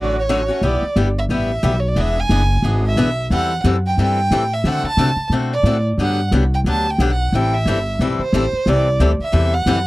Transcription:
Already playing: A1 D3 F#3 A3 C#4 F#4 D5
0.20 C#5
0.29 D3 F#3 A3 C#4 F#4
0.48 A3 C#4 F#4
0.62 B1 G3 B3 E4 G4
0.67 D5
0.82 muted upright bass stroke
0.96 G1 G3 B3 E4 G4
1.19 E5
1.29 A1 G3 B3 E4 G4
1.33 E5
1.63 B1 G3 B3 E4 G4
1.80 C#5
1.88 D5
1.96 E1 E3 B3 D4 G#4
2.01 E5
2.20 G#5
2.29 F#1 E3 B3 D4 G#4
2.62 G#1 E3 B3 D4 G#4
2.87 E5
2.96 B1 E3 B3 D4 G#4
3.30 E2 E3 G3 C4 E4 A4 F#5
3.64 F#2 E3 G3 C4 E4 A4
3.87 G5
3.97 G2 E3 G3 C4 E4 A4 G5
4.31 A2 E3 G3 C4 E4 A4
4.54 E5
4.64 D3 A3 C4 F#4 A4
4.68 F#5
4.83 A5, muted upright bass stroke
4.97 C3 D3 A3 C4 F#4 A4
5.16 muted upright bass stroke
5.30 B2 D3 A3 C4 F#4
5.34 A4
5.53 D5
5.63 A2 D3 A3 C4 F#4 A4
5.98 G2 D3 F#3 B3 D4 G4 F#5
6.31 C2 D3 F#3 B3 D4 G4
6.54 G5
6.64 D2 D3 F#3 B3 D4 G4
6.69 A5
6.91 G5
6.98 B1 D3 F#3 B3 D4 G4
7.13 F#5
7.32 A1 E3 G3 C4 E4 A4 G5
7.54 E5
7.65 G1 E3 G3 C4 E4 A4
7.99 B1 E3 G3 C4 E4 A4
8.19 C5, muted upright bass stroke
8.33 A1 E3 G3 C4 E4 A4
8.53 muted upright bass stroke
8.66 C2 C3 E3 G3 C4 E4 A4 D5
8.99 D2 C3 E3 G3 C4 E4 A4
9.19 E5, muted upright bass stroke
9.32 E2 C3 E3 G3 C4 E4 A4
9.54 F#5
9.66 F#2 C3 E3 G3 C4 E4 A4

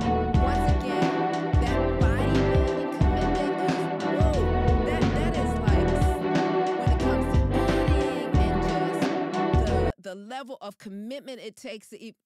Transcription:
0.01 D#1 D#3 E3 A3 B3 F#4, closed hi-hat
0.33 E1 E3 G3 D4 F#4, kick, closed hi-hat
0.55 closed hi-hat
0.68 kick, closed hi-hat
0.87 E3 G3 D4 F#4
1.02 snare, clap, closed hi-hat
1.33 closed hi-hat
1.54 B1, kick, closed hi-hat
1.67 E1 E3 C4 D4 G4, closed hi-hat
2.01 G1, kick, closed hi-hat
2.20 E3 C4 D4 G4
2.35 snare, clap, closed hi-hat
2.55 kick
2.67 closed hi-hat
3.00 E1 E3 G3 D4 F#4, kick, closed hi-hat
3.21 snare, closed hi-hat
3.35 closed hi-hat
3.68 snare, clap, closed hi-hat
3.99 E3 G3 D4 F#4, closed hi-hat
4.20 G1, kick, closed hi-hat
4.33 E1 E2 D#3 A3 B3 F#4, closed hi-hat
4.68 kick, closed hi-hat
4.88 F#1
5.01 F#1, snare, clap, closed hi-hat
5.34 D#1 D#3 E3 A3 B3 F#4, closed hi-hat
5.66 E1 E3 G3 D4 F#4, kick, closed hi-hat
5.88 closed hi-hat
6.01 kick, closed hi-hat
6.20 E3 G3 D4 F#4
6.35 snare, clap, closed hi-hat
6.67 closed hi-hat
6.87 B1, kick, closed hi-hat
7.00 E1 E3 C4 D4 G4, closed hi-hat
7.34 G1, kick, closed hi-hat
7.52 E3 C4 D4 G4
7.68 snare, clap, closed hi-hat
7.88 kick
8.01 closed hi-hat
8.33 E1 E3 G3 D4 F#4, kick, closed hi-hat
8.68 closed hi-hat
9.02 snare, clap, closed hi-hat
9.32 E3 G3 D4 F#4, closed hi-hat
9.53 G1, kick, closed hi-hat
9.67 E1 E2 D#3 A3 B3 F#4, closed hi-hat

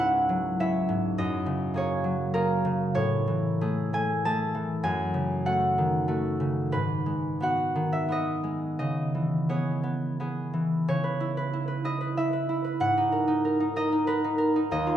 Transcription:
Already playing: C#2 G#2 F#3 E4 G#4 B4 C#5
0.00 C#4 F#5
0.29 F#3
0.60 C#4 E4 E5
0.89 G#2
1.18 F#2 D#5
1.46 C#3
1.74 A#3 G#4 C#5
2.04 F#3
2.34 A#3 G#4 A#4
2.65 C#3
2.94 A2 C#5
3.28 E3
3.61 A3 G#4
3.93 A3 G#5
4.25 A3 G#4 A5
4.55 E3
4.83 F#2 G#5
5.14 C#3
5.45 A3 F#4 F#5
5.78 D#3
6.08 A3 F#4
6.40 C#3
6.72 G#2 B4
7.06 G#3
7.40 B3 F#4 F#5
7.75 D#3
7.93 E5
8.08 B3 F#4 D#5
8.44 G#3
8.79 C#3 D#5
9.15 E3
9.49 B3 G#4 C#5
9.83 B3
10.20 B3 G#4
10.53 E3
10.88 C#3 C#5
11.04 B4
11.20 E4
11.37 B4
11.53 E4
11.68 B4
11.84 E4 D#5
12.01 B4
12.17 E4 E5
12.33 B4
12.49 E4
12.64 B4
12.80 G#2 F#5
12.97 D#4
13.12 A#4
13.28 D#4
13.45 A#4
13.60 D#4
13.76 A#4 D#5
13.92 D#4
14.07 A#4 B4
14.24 D#4
14.38 A#4
14.56 D#4
14.71 D#2 D#5
14.87 F4

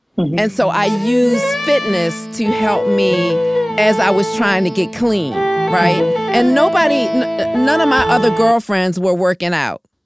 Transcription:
0.60 E3
0.83 A4
0.95 B4
1.21 A3
1.33 C#5
1.43 C#5
1.55 D5
1.84 A3
2.45 A2 A4
2.76 B4
3.08 E3
3.13 C#5
3.29 B4
3.55 A4
3.70 A3
4.33 A3
4.94 A2
5.33 G4
5.56 E3
5.67 A4
6.00 B4
6.16 A3 A4
6.28 G4
6.39 F4
6.52 E4
6.80 A3
6.84 E4
7.42 A2
7.55 A4
8.05 E3

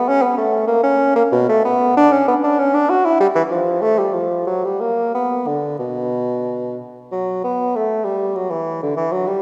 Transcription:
0.08 C#4
0.22 B3
0.38 A3
0.67 A#3
0.83 C#4
1.16 A#3
1.32 B2
1.49 A3
1.65 B3
1.97 D4
2.12 C#4
2.28 B3
2.44 D4
2.59 C#4
2.74 D4
2.90 F#4
3.05 E4
3.20 G3
3.35 E3
3.51 F3
3.81 A3
3.99 G3
4.14 F3
4.47 F#3
4.65 G3
4.81 A#3
5.15 B3
5.47 D3
5.79 B2
7.12 F#3
7.44 B3
7.75 A3
8.05 G3
8.35 F#3
8.50 E3
8.83 D3
8.97 E3
9.12 F#3
9.27 G3

